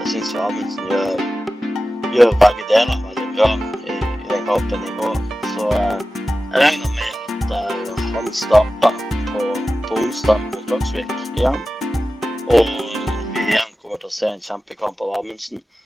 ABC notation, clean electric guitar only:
X:1
M:4/4
L:1/16
Q:"Swing 16ths" 1/4=106
K:Dphr
V:1 name="Clean electric guitar"
z [Ac] [Bd] z2 [Bd] [Ac] z [FA]2 z4 [Bd] z | z [Ac] [Bd] z3 [Ac] z2 [FA] z [FA] [Ac] z [Bd] [FA] | z [Ac] [Bd] z2 [Bd] [Ac] z [GB]2 z4 [Bd] z | z [Ac] [Bd] z3 [Ac] z2 [GB] z [GB] [Gc] z [Bd] [GB] |
z [Ac] [Bd] z2 [Bd] [Ac] z [FA]2 z4 [Bd] z | z [Ac] [Bd] z3 [Ac] z2 [FA] z [Ac] [Ac] z [FA] [FA] |]